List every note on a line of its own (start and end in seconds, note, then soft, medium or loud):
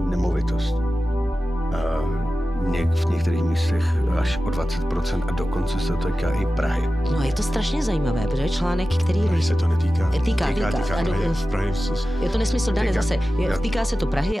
0.00 0.15 E1 loud
0.00 14.32 E3 medium
0.00 14.32 B3 medium
0.00 14.32 D4 medium
0.00 14.32 G4 medium
0.00 14.32 B4 medium
0.18 1.29 A1 medium
1.31 2.80 E1 loud
2.84 3.99 E2 medium
3.97 4.31 B1 loud
4.35 6.22 E1 loud
6.25 7.36 A1 medium
7.39 8.88 E1 loud
8.91 10.06 E2 loud
10.05 10.39 B1 loud
10.43 12.30 E1 loud
12.33 13.44 A1 medium
13.47 14.32 E1 loud